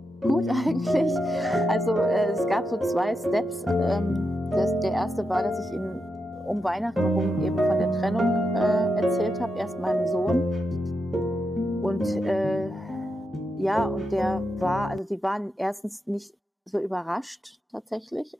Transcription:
0.00 0.20 F2 medium
0.00 0.26 A3 soft
0.00 0.26 A#4 soft
0.00 0.25 C5 soft
0.00 0.22 C#5 soft
0.22 3.62 A#2 soft
0.22 0.84 F4 soft
0.22 0.89 C#5 medium
0.68 1.51 F3 soft
0.87 1.15 F#4 medium
0.87 1.16 D#5 medium
1.10 2.77 C#4 soft
1.16 1.25 F5 medium
1.25 1.35 D#5 medium
1.34 1.44 C#5 medium
1.43 1.53 D#5 medium
1.43 1.52 F#5 soft
1.53 3.19 F3 soft
1.53 1.94 G#4 medium
1.53 1.97 F5 medium
1.96 2.37 A#4 medium
1.96 2.40 D#5 medium
2.38 2.78 F4 medium
2.38 2.81 C#5 medium
2.81 3.21 F4 medium
2.81 3.24 C5 medium
3.24 3.64 F4 medium
3.24 3.67 C#5 medium
3.66 6.93 F2 medium
3.66 4.47 A4 medium
3.66 4.53 F5 medium
4.09 5.70 C3 soft
4.51 6.11 A3 soft
4.51 5.30 A4 medium
4.51 5.36 D#5 medium
4.92 6.52 C4 medium
5.34 6.53 A4 medium
5.34 6.52 F5 medium
6.96 10.24 F#2 medium
6.96 7.55 D#4 medium
6.96 7.59 C5 medium
7.37 8.98 D#3 medium
7.58 8.16 F#4 medium
7.58 8.21 D#5 medium
7.79 9.40 F#3 medium
8.19 9.81 A#3 soft
8.19 8.58 G#4 medium
8.19 8.62 F5 medium
8.61 8.99 F#4 medium
8.61 9.03 D#5 medium
9.02 9.81 F4 medium
9.02 9.88 C#5 loud
9.86 10.26 F#4 medium
9.86 10.26 D#5 medium
10.27 11.95 F2 medium
10.27 11.10 F4 soft
10.27 11.16 C5 medium
10.71 11.96 C3 soft
11.13 11.97 F3 soft
11.13 11.96 F4 soft
11.13 11.96 A#4 medium
11.56 11.98 A#3 soft
12.00 13.73 G#2 medium
12.00 13.29 D#4 soft
12.00 13.29 C5 medium
12.44 13.32 D#3 soft
12.89 13.75 C4 soft
13.33 13.76 D#3 soft
13.75 14.98 C#2 soft
13.75 14.98 F4 soft
13.75 14.98 G#4 soft
13.75 14.21 C#5 medium
14.18 14.98 G#2 soft
14.18 14.64 C5 medium
14.61 14.98 C#3 soft
14.61 14.98 C#5 medium

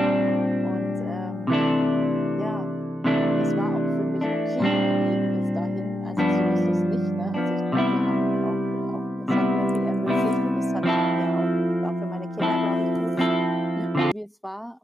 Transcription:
0.00 1.48 A#2 medium
0.00 1.49 G3 medium
0.00 1.51 C4 medium
0.00 1.53 D4 medium
1.47 3.03 C3 medium
1.47 3.04 E3 medium
1.52 3.05 A3 medium
1.52 3.06 D4 medium
3.04 4.22 C3 medium
3.04 4.23 E3 medium
3.04 4.22 A3 medium
3.04 4.21 D4 medium
4.21 4.62 E3 soft
4.21 4.62 A3 soft
4.21 4.61 D4 medium
4.60 6.16 A#2 medium
4.60 6.18 G3 medium
4.64 6.19 C4 medium
4.64 6.19 D4 medium
6.17 7.34 G2 medium
6.17 7.35 F3 medium
6.17 7.36 B3 medium
6.17 7.33 D4 medium
7.34 7.74 F3 soft
7.34 7.74 B3 soft
7.34 7.73 D4 soft
7.72 9.27 C3 medium
7.72 9.29 G3 medium
7.77 9.30 B3 medium
7.77 9.31 E4 medium
9.28 10.05 C3 medium
9.28 10.06 G3 medium
9.28 10.08 B3 medium
9.28 10.10 E4 medium
10.06 10.85 C3 medium
10.06 10.83 G3 medium
10.06 10.85 B3 medium
10.06 10.86 E4 medium
10.83 12.39 F3 medium
10.83 12.41 C4 medium
10.83 12.41 E4 medium
10.89 12.43 A4 medium
12.40 13.17 F3 medium
12.40 13.19 C4 medium
12.40 13.19 E4 medium
12.40 13.21 A4 medium
13.17 14.12 F3 medium
13.17 13.97 C4 medium
13.17 13.97 E4 medium
13.17 14.00 A4 medium
13.95 14.12 D3 medium
13.95 14.12 C4 medium
13.99 14.12 F4 medium
13.99 14.12 A4 medium

